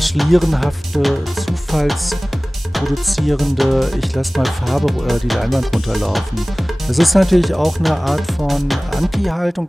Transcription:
0.10 analog synth bass F2
0.20 acid bass G#3, kick, cross-stick, clap, closed hi-hat
0.31 analog synth bass G1, acid bass F3, closed hi-hat
0.41 analog synth bass G1, acid bass F3, cross-stick, open hi-hat
0.52 analog synth bass G1, acid bass G3, closed hi-hat
0.63 acid bass F3, kick, cross-stick, closed hi-hat
0.73 analog synth bass F2, closed hi-hat
0.84 analog synth bass F2, open hi-hat
0.95 analog synth bass F2, cross-stick, closed hi-hat
1.05 acid bass F3, kick, clap, closed hi-hat
1.16 analog synth bass F2, cross-stick, closed hi-hat
1.27 analog synth bass F2, acid bass F4, clap, open hi-hat
1.37 analog synth bass F2, acid bass G3, cross-stick, closed hi-hat
1.48 acid bass F3, kick, closed hi-hat
1.58 analog synth bass D#1, closed hi-hat
1.69 analog synth bass D#1, acid bass D#3, cross-stick, clap, open hi-hat
1.80 analog synth bass D#1, closed hi-hat
1.90 acid bass G#3, kick, cross-stick, clap, closed hi-hat
2.01 analog synth bass F1, acid bass F3, closed hi-hat
2.12 analog synth bass F1, acid bass F3, cross-stick, open hi-hat
2.22 analog synth bass F1, acid bass G3, closed hi-hat
2.33 acid bass F3, kick, closed hi-hat
2.44 analog synth bass F1, cross-stick, closed hi-hat
2.54 analog synth bass F1, open hi-hat
2.65 analog synth bass F2, cross-stick, closed hi-hat
2.75 acid bass F3, kick, clap, closed hi-hat
2.86 analog synth bass F1, cross-stick, closed hi-hat
2.97 analog synth bass F1, acid bass F4, open hi-hat
3.07 analog synth bass F1, acid bass G3, closed hi-hat
3.18 acid bass F3, kick, cross-stick, closed hi-hat
3.29 analog synth bass F1, closed hi-hat
3.39 analog synth bass F1, acid bass D#3, cross-stick, open hi-hat
3.50 analog synth bass F2, closed hi-hat
3.61 acid bass G#3, kick, cross-stick, clap, closed hi-hat
3.71 analog synth bass G1, acid bass F3, closed hi-hat
3.82 analog synth bass G1, acid bass F3, open hi-hat
3.92 analog synth bass G1, acid bass G3, cross-stick, closed hi-hat
4.03 acid bass F3, kick, closed hi-hat
4.14 analog synth bass F2, cross-stick, closed hi-hat
4.24 analog synth bass F2, open hi-hat
4.35 analog synth bass F2, cross-stick, closed hi-hat
4.46 acid bass F3, kick, clap, closed hi-hat
4.56 analog synth bass F2, closed hi-hat
4.67 analog synth bass F2, acid bass F4, cross-stick, clap, open hi-hat
4.78 analog synth bass F2, acid bass G3, closed hi-hat
4.88 acid bass F3, kick, cross-stick, closed hi-hat
4.99 analog synth bass D#1, closed hi-hat
5.10 analog synth bass F1, acid bass G3, cross-stick, clap, open hi-hat
5.20 analog synth bass F1, closed hi-hat
5.31 acid bass D#3, kick, clap, closed hi-hat
5.41 analog synth bass F1, acid bass G3, cross-stick, closed hi-hat
5.52 analog synth bass F2, acid bass G4, open hi-hat
5.63 analog synth bass F1, acid bass G4, cross-stick, closed hi-hat
5.73 acid bass F3, kick, cross-stick, closed hi-hat, crash
5.84 analog synth bass F1, closed hi-hat
5.95 analog synth bass F1, cross-stick, open hi-hat
6.05 analog synth bass F2, closed hi-hat
6.16 acid bass F3, kick, clap, closed hi-hat
6.27 analog synth bass F1, cross-stick, closed hi-hat
6.37 analog synth bass F1, acid bass F4, open hi-hat
6.48 analog synth bass F1, acid bass G3, cross-stick, closed hi-hat
6.58 acid bass F3, kick, closed hi-hat
6.69 analog synth bass F1, cross-stick, closed hi-hat
6.80 analog synth bass F1, acid bass D#3, open hi-hat
6.90 analog synth bass F2, closed hi-hat
7.01 acid bass G#3, kick, cross-stick, clap, closed hi-hat
7.12 analog synth bass G1, acid bass F3, closed hi-hat
7.22 analog synth bass G1, acid bass F3, cross-stick, open hi-hat
7.33 analog synth bass G1, acid bass G3, closed hi-hat
7.44 acid bass F3, kick, cross-stick, closed hi-hat
7.54 analog synth bass F2, closed hi-hat
7.65 analog synth bass F2, open hi-hat
7.75 analog synth bass F2, cross-stick, closed hi-hat
7.86 acid bass F3, kick, clap, closed hi-hat
7.97 analog synth bass F2, cross-stick, closed hi-hat
8.07 analog synth bass F2, acid bass F4, clap, open hi-hat
8.18 analog synth bass F2, acid bass G3, cross-stick, closed hi-hat
8.29 acid bass F3, kick, closed hi-hat
8.39 analog synth bass D#1, closed hi-hat
8.50 analog synth bass D#1, acid bass D#3, cross-stick, clap, open hi-hat
8.61 analog synth bass D#1, closed hi-hat
8.71 acid bass G#3, kick, cross-stick, clap, closed hi-hat
8.82 analog synth bass F1, acid bass F3, closed hi-hat
8.93 analog synth bass F1, acid bass F3, cross-stick, open hi-hat
9.03 analog synth bass F1, acid bass G3, closed hi-hat
9.14 acid bass F3, kick, closed hi-hat
9.24 analog synth bass F1, cross-stick, closed hi-hat

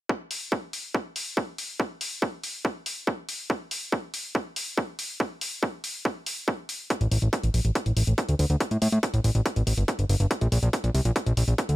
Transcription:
0.09 kick
0.31 open hi-hat
0.52 kick
0.73 open hi-hat
0.95 kick
1.16 open hi-hat
1.37 kick
1.58 open hi-hat
1.80 kick
2.01 open hi-hat
2.22 kick
2.44 open hi-hat
2.65 kick
2.86 open hi-hat
3.07 kick
3.29 open hi-hat
3.50 kick
3.71 open hi-hat
3.92 kick
4.14 open hi-hat
4.35 kick
4.56 open hi-hat
4.78 kick
4.99 open hi-hat
5.20 kick
5.41 open hi-hat
5.63 kick
5.84 open hi-hat
6.05 kick
6.26 open hi-hat
6.48 kick
6.69 open hi-hat
6.90 kick, closed hi-hat
7.01 analog synth bass A1, closed hi-hat
7.12 analog synth bass A1, open hi-hat
7.22 analog synth bass A1, closed hi-hat
7.33 kick, closed hi-hat
7.43 analog synth bass A1, closed hi-hat
7.54 analog synth bass A#1, open hi-hat
7.65 analog synth bass A1, closed hi-hat
7.75 kick, closed hi-hat
7.86 analog synth bass A1, closed hi-hat
7.97 analog synth bass A1, open hi-hat
8.07 analog synth bass A1, closed hi-hat
8.18 kick, closed hi-hat
8.29 analog synth bass D2, closed hi-hat
8.39 analog synth bass D2, open hi-hat
8.50 analog synth bass D2, closed hi-hat
8.60 kick, closed hi-hat
8.71 analog synth bass A2, closed hi-hat
8.82 analog synth bass A2, open hi-hat
8.92 analog synth bass A2, closed hi-hat
9.03 kick, closed hi-hat
9.14 analog synth bass A1, closed hi-hat
9.24 analog synth bass A1, open hi-hat
9.35 analog synth bass A1, closed hi-hat
9.46 kick, closed hi-hat
9.56 analog synth bass A1, closed hi-hat
9.67 analog synth bass A1, open hi-hat
9.78 analog synth bass G1, closed hi-hat
9.88 kick, closed hi-hat
9.99 analog synth bass G1, closed hi-hat
10.09 analog synth bass G1, open hi-hat
10.20 analog synth bass G1, closed hi-hat
10.31 kick, closed hi-hat
10.41 analog synth bass A#1, closed hi-hat
10.52 analog synth bass A#1, open hi-hat
10.63 analog synth bass A#1, closed hi-hat
10.73 kick, closed hi-hat
10.84 analog synth bass A#1, closed hi-hat
10.95 analog synth bass C2, open hi-hat
11.05 analog synth bass A#1, closed hi-hat
11.16 kick, closed hi-hat
11.26 analog synth bass A#1, closed hi-hat
11.37 analog synth bass A#1, open hi-hat
11.48 analog synth bass A#1, closed hi-hat
11.58 kick, closed hi-hat
11.69 analog synth bass D2, closed hi-hat

